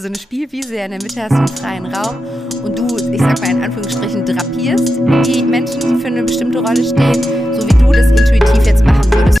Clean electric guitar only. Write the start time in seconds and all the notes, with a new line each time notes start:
1.31 C#3 B3 E4
3.19 C#3 B3
3.23 E4
5.08 C#3 B3
5.12 E4
6.97 C#3 B3
7.01 E4
8.86 C#3 A3
8.90 G#4